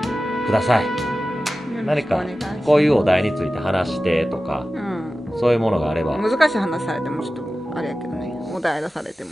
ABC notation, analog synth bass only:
X:1
M:6/8
L:1/8
Q:3/8=42
K:C#m
V:1 name="Analog synth bass" clef=bass
E,,,2 F,,,2 A,,, ^B,,, | C,,2 B,,,3 G,,, | A,,,2 =C,, G,,, ^A,,, ^B,,, |]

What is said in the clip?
ください。何か。こういうお題について話してとか、うん。そういうものがあれば。難しい話されてもちょっと、あれやけどね。お題出されても。